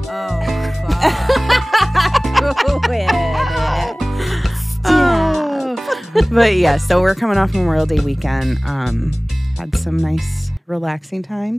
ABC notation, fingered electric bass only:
X:1
M:4/4
L:1/16
Q:"Swing 16ths" 1/4=68
K:Ador
V:1 name="Fingered electric bass" clef=bass
z A,,, G,,,2 A,,, B,,, C,, z A,,,2 C,, z E,,2 F,,,2 | G,,, z G,,, A,,, A,,,2 G,,,2 z4 D,,2 G,,,2 | z A,,, G,,,2 A,,, B,,, C,, z A,,,2 C,, z E,,2 F,,,2 |]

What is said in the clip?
Oh, fuck. Quit. Oh. but yeah, so we're coming off Memorial Day weekend. Um, had some nice relaxing time.